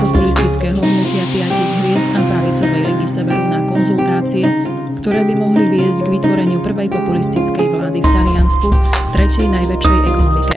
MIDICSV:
0, 0, Header, 1, 9, 480
1, 0, Start_track
1, 0, Tempo, 451128
1, 877, Time_signature, 4, 2, 24, 8
1, 11201, End_track
2, 0, Start_track
2, 0, Title_t, "Synth bell"
2, 0, Program_c, 0, 98
2, 0, Note_on_c, 0, 85, 107
2, 833, Note_off_c, 0, 85, 0
2, 8555, Note_on_c, 0, 84, 101
2, 10433, Note_off_c, 0, 84, 0
2, 10476, Note_on_c, 0, 87, 113
2, 11201, Note_off_c, 0, 87, 0
2, 11201, End_track
3, 0, Start_track
3, 0, Title_t, "Nylon-string guitar"
3, 0, Program_c, 1, 24
3, 0, Note_on_c, 1, 67, 77
3, 128, Note_off_c, 1, 67, 0
3, 153, Note_on_c, 1, 65, 86
3, 355, Note_off_c, 1, 65, 0
3, 398, Note_on_c, 1, 68, 86
3, 597, Note_off_c, 1, 68, 0
3, 879, Note_on_c, 1, 63, 99
3, 1078, Note_off_c, 1, 63, 0
3, 1116, Note_on_c, 1, 65, 72
3, 1316, Note_off_c, 1, 65, 0
3, 1598, Note_on_c, 1, 67, 75
3, 2049, Note_off_c, 1, 67, 0
3, 2079, Note_on_c, 1, 63, 82
3, 2278, Note_off_c, 1, 63, 0
3, 2314, Note_on_c, 1, 65, 76
3, 2766, Note_off_c, 1, 65, 0
3, 2796, Note_on_c, 1, 63, 104
3, 2996, Note_off_c, 1, 63, 0
3, 3030, Note_on_c, 1, 65, 79
3, 3232, Note_off_c, 1, 65, 0
3, 3514, Note_on_c, 1, 67, 76
3, 3966, Note_off_c, 1, 67, 0
3, 3991, Note_on_c, 1, 63, 70
3, 4193, Note_off_c, 1, 63, 0
3, 4237, Note_on_c, 1, 67, 75
3, 4437, Note_off_c, 1, 67, 0
3, 4719, Note_on_c, 1, 63, 103
3, 4918, Note_off_c, 1, 63, 0
3, 4950, Note_on_c, 1, 65, 72
3, 5153, Note_off_c, 1, 65, 0
3, 5434, Note_on_c, 1, 67, 80
3, 5886, Note_off_c, 1, 67, 0
3, 5913, Note_on_c, 1, 63, 84
3, 6114, Note_off_c, 1, 63, 0
3, 6154, Note_on_c, 1, 65, 87
3, 6606, Note_off_c, 1, 65, 0
3, 6637, Note_on_c, 1, 63, 101
3, 6837, Note_off_c, 1, 63, 0
3, 6881, Note_on_c, 1, 65, 73
3, 7079, Note_off_c, 1, 65, 0
3, 7357, Note_on_c, 1, 67, 76
3, 7808, Note_off_c, 1, 67, 0
3, 7832, Note_on_c, 1, 65, 81
3, 8034, Note_off_c, 1, 65, 0
3, 8076, Note_on_c, 1, 68, 81
3, 8276, Note_off_c, 1, 68, 0
3, 8555, Note_on_c, 1, 63, 109
3, 8755, Note_off_c, 1, 63, 0
3, 8797, Note_on_c, 1, 65, 74
3, 8996, Note_off_c, 1, 65, 0
3, 9279, Note_on_c, 1, 67, 81
3, 9729, Note_off_c, 1, 67, 0
3, 9759, Note_on_c, 1, 63, 87
3, 9958, Note_off_c, 1, 63, 0
3, 9994, Note_on_c, 1, 65, 80
3, 10446, Note_off_c, 1, 65, 0
3, 10475, Note_on_c, 1, 63, 111
3, 10676, Note_off_c, 1, 63, 0
3, 10709, Note_on_c, 1, 65, 86
3, 10912, Note_off_c, 1, 65, 0
3, 11201, End_track
4, 0, Start_track
4, 0, Title_t, "Ambient pad"
4, 0, Program_c, 2, 92
4, 0, Note_on_c, 2, 49, 84
4, 0, Note_on_c, 2, 53, 76
4, 0, Note_on_c, 2, 56, 78
4, 0, Note_on_c, 2, 65, 90
4, 838, Note_off_c, 2, 56, 0
4, 839, Note_off_c, 2, 49, 0
4, 839, Note_off_c, 2, 53, 0
4, 839, Note_off_c, 2, 65, 0
4, 875, Note_on_c, 2, 51, 73
4, 875, Note_on_c, 2, 55, 75
4, 876, Note_on_c, 2, 48, 84
4, 876, Note_on_c, 2, 63, 87
4, 4677, Note_off_c, 2, 51, 0
4, 4677, Note_off_c, 2, 55, 0
4, 4678, Note_off_c, 2, 48, 0
4, 4678, Note_off_c, 2, 63, 0
4, 4717, Note_on_c, 2, 53, 74
4, 4717, Note_on_c, 2, 56, 73
4, 4717, Note_on_c, 2, 65, 91
4, 4718, Note_on_c, 2, 49, 80
4, 8518, Note_off_c, 2, 53, 0
4, 8518, Note_off_c, 2, 56, 0
4, 8518, Note_off_c, 2, 65, 0
4, 8519, Note_off_c, 2, 49, 0
4, 8554, Note_on_c, 2, 51, 76
4, 8555, Note_on_c, 2, 48, 85
4, 8555, Note_on_c, 2, 55, 77
4, 8555, Note_on_c, 2, 63, 90
4, 11201, Note_off_c, 2, 48, 0
4, 11201, Note_off_c, 2, 51, 0
4, 11201, Note_off_c, 2, 55, 0
4, 11201, Note_off_c, 2, 63, 0
4, 11201, End_track
5, 0, Start_track
5, 0, Title_t, "Grand piano"
5, 0, Program_c, 3, 0
5, 0, Control_c, 3, 64, 127
5, 0, Note_on_c, 3, 49, 75
5, 0, Note_on_c, 3, 56, 88
5, 0, Note_on_c, 3, 61, 76
5, 0, Note_on_c, 3, 73, 86
5, 154, Note_off_c, 3, 61, 0
5, 154, Note_on_c, 3, 61, 93
5, 379, Note_off_c, 3, 49, 0
5, 395, Note_on_c, 3, 49, 93
5, 639, Note_off_c, 3, 73, 0
5, 639, Note_on_c, 3, 73, 84
5, 875, Note_off_c, 3, 61, 0
5, 876, Note_off_c, 3, 49, 0
5, 877, Note_off_c, 3, 56, 0
5, 877, Note_off_c, 3, 73, 0
5, 881, Note_on_c, 3, 48, 81
5, 892, Control_c, 3, 64, 0
5, 1102, Control_c, 3, 64, 127
5, 1345, Note_off_c, 3, 48, 0
5, 1361, Note_on_c, 3, 48, 72
5, 1597, Note_on_c, 3, 55, 98
5, 1819, Note_off_c, 3, 48, 0
5, 1835, Note_on_c, 3, 48, 70
5, 2077, Note_on_c, 3, 60, 82
5, 2299, Note_off_c, 3, 48, 0
5, 2315, Note_on_c, 3, 48, 87
5, 2556, Note_on_c, 3, 72, 84
5, 2778, Note_off_c, 3, 48, 0
5, 2794, Note_on_c, 3, 48, 95
5, 2797, Note_off_c, 3, 55, 0
5, 3259, Note_off_c, 3, 48, 0
5, 3275, Note_on_c, 3, 48, 74
5, 3276, Note_off_c, 3, 60, 0
5, 3515, Note_on_c, 3, 55, 92
5, 3742, Note_off_c, 3, 48, 0
5, 3756, Note_off_c, 3, 72, 0
5, 3758, Note_on_c, 3, 48, 71
5, 3997, Note_on_c, 3, 60, 77
5, 4218, Note_off_c, 3, 48, 0
5, 4234, Note_on_c, 3, 48, 80
5, 4474, Note_on_c, 3, 72, 82
5, 4715, Note_off_c, 3, 48, 0
5, 4715, Note_off_c, 3, 72, 0
5, 4716, Note_off_c, 3, 55, 0
5, 4716, Note_off_c, 3, 60, 0
5, 4716, Note_on_c, 3, 49, 91
5, 4730, Control_c, 3, 64, 0
5, 4938, Control_c, 3, 64, 127
5, 5181, Note_off_c, 3, 49, 0
5, 5197, Note_on_c, 3, 49, 70
5, 5435, Note_on_c, 3, 56, 92
5, 5659, Note_off_c, 3, 49, 0
5, 5675, Note_on_c, 3, 49, 72
5, 5917, Note_on_c, 3, 61, 73
5, 6138, Note_off_c, 3, 49, 0
5, 6154, Note_on_c, 3, 49, 87
5, 6392, Note_on_c, 3, 73, 86
5, 6617, Note_off_c, 3, 49, 0
5, 6633, Note_on_c, 3, 49, 87
5, 6636, Note_off_c, 3, 56, 0
5, 7099, Note_off_c, 3, 49, 0
5, 7115, Note_on_c, 3, 49, 71
5, 7117, Note_off_c, 3, 61, 0
5, 7356, Note_on_c, 3, 56, 86
5, 7582, Note_off_c, 3, 49, 0
5, 7594, Note_off_c, 3, 73, 0
5, 7598, Note_on_c, 3, 49, 71
5, 7831, Note_on_c, 3, 61, 86
5, 8057, Note_off_c, 3, 49, 0
5, 8073, Note_on_c, 3, 49, 89
5, 8316, Note_on_c, 3, 73, 81
5, 8554, Note_off_c, 3, 61, 0
5, 8555, Note_off_c, 3, 49, 0
5, 8556, Note_off_c, 3, 56, 0
5, 8556, Note_off_c, 3, 73, 0
5, 8570, Control_c, 3, 64, 0
5, 8728, Control_c, 3, 64, 127
5, 11201, End_track
6, 0, Start_track
6, 0, Title_t, "808-style bass"
6, 0, Program_c, 4, 38
6, 0, Note_on_c, 4, 49, 104
6, 142, Note_off_c, 4, 49, 0
6, 158, Note_on_c, 4, 37, 105
6, 848, Note_off_c, 4, 37, 0
6, 8555, Note_on_c, 4, 36, 108
6, 8797, Note_on_c, 4, 39, 102
6, 8813, Note_off_c, 4, 36, 0
6, 8918, Note_off_c, 4, 39, 0
6, 8923, Note_on_c, 4, 36, 106
6, 9262, Note_off_c, 4, 36, 0
6, 9276, Note_on_c, 4, 36, 111
6, 9644, Note_on_c, 4, 48, 104
6, 9660, Note_off_c, 4, 36, 0
6, 9751, Note_off_c, 4, 48, 0
6, 9757, Note_on_c, 4, 36, 105
6, 10448, Note_off_c, 4, 36, 0
6, 10476, Note_on_c, 4, 36, 116
6, 10829, Note_off_c, 4, 36, 0
6, 10843, Note_on_c, 4, 36, 103
6, 11201, Note_off_c, 4, 36, 0
6, 11201, End_track
7, 0, Start_track
7, 0, Title_t, "Downlifter"
7, 0, Program_c, 5, 103
7, 877, Note_on_c, 5, 60, 85
7, 4716, Note_off_c, 5, 60, 0
7, 11201, End_track
8, 0, Start_track
8, 0, Title_t, "Impact"
8, 0, Program_c, 6, 103
8, 8556, Note_on_c, 6, 60, 86
8, 10476, Note_off_c, 6, 60, 0
8, 11201, End_track
9, 0, Start_track
9, 0, Title_t, "Drums"
9, 45, Note_on_c, 9, 42, 55
9, 151, Note_off_c, 9, 42, 0
9, 156, Note_on_c, 9, 42, 76
9, 157, Note_on_c, 9, 36, 100
9, 262, Note_off_c, 9, 42, 0
9, 264, Note_off_c, 9, 36, 0
9, 282, Note_on_c, 9, 42, 61
9, 388, Note_off_c, 9, 42, 0
9, 395, Note_on_c, 9, 39, 109
9, 502, Note_off_c, 9, 39, 0
9, 636, Note_on_c, 9, 42, 48
9, 716, Note_off_c, 9, 42, 0
9, 716, Note_on_c, 9, 42, 66
9, 796, Note_off_c, 9, 42, 0
9, 796, Note_on_c, 9, 42, 80
9, 902, Note_off_c, 9, 42, 0
9, 8556, Note_on_c, 9, 36, 118
9, 8556, Note_on_c, 9, 42, 87
9, 8662, Note_off_c, 9, 36, 0
9, 8662, Note_off_c, 9, 42, 0
9, 8684, Note_on_c, 9, 42, 67
9, 8791, Note_off_c, 9, 42, 0
9, 8796, Note_on_c, 9, 42, 91
9, 8903, Note_off_c, 9, 42, 0
9, 8922, Note_on_c, 9, 36, 90
9, 8922, Note_on_c, 9, 42, 56
9, 9029, Note_off_c, 9, 36, 0
9, 9029, Note_off_c, 9, 42, 0
9, 9036, Note_on_c, 9, 42, 50
9, 9142, Note_off_c, 9, 42, 0
9, 9162, Note_on_c, 9, 42, 78
9, 9268, Note_off_c, 9, 42, 0
9, 9275, Note_on_c, 9, 42, 68
9, 9276, Note_on_c, 9, 36, 106
9, 9381, Note_off_c, 9, 42, 0
9, 9382, Note_off_c, 9, 36, 0
9, 9401, Note_on_c, 9, 42, 68
9, 9508, Note_off_c, 9, 42, 0
9, 9514, Note_on_c, 9, 42, 72
9, 9515, Note_on_c, 9, 39, 125
9, 9620, Note_off_c, 9, 42, 0
9, 9621, Note_off_c, 9, 39, 0
9, 9644, Note_on_c, 9, 42, 57
9, 9750, Note_off_c, 9, 42, 0
9, 9755, Note_on_c, 9, 42, 79
9, 9757, Note_on_c, 9, 36, 99
9, 9862, Note_off_c, 9, 42, 0
9, 9863, Note_off_c, 9, 36, 0
9, 9883, Note_on_c, 9, 42, 65
9, 9989, Note_off_c, 9, 42, 0
9, 9996, Note_on_c, 9, 42, 70
9, 10102, Note_off_c, 9, 42, 0
9, 10238, Note_on_c, 9, 42, 78
9, 10344, Note_off_c, 9, 42, 0
9, 10476, Note_on_c, 9, 36, 116
9, 10476, Note_on_c, 9, 42, 83
9, 10583, Note_off_c, 9, 36, 0
9, 10583, Note_off_c, 9, 42, 0
9, 10605, Note_on_c, 9, 42, 66
9, 10711, Note_off_c, 9, 42, 0
9, 10716, Note_on_c, 9, 42, 88
9, 10823, Note_off_c, 9, 42, 0
9, 10843, Note_on_c, 9, 36, 90
9, 10843, Note_on_c, 9, 42, 58
9, 10949, Note_off_c, 9, 36, 0
9, 10950, Note_off_c, 9, 42, 0
9, 10956, Note_on_c, 9, 42, 49
9, 11063, Note_off_c, 9, 42, 0
9, 11083, Note_on_c, 9, 42, 83
9, 11190, Note_off_c, 9, 42, 0
9, 11201, End_track
0, 0, End_of_file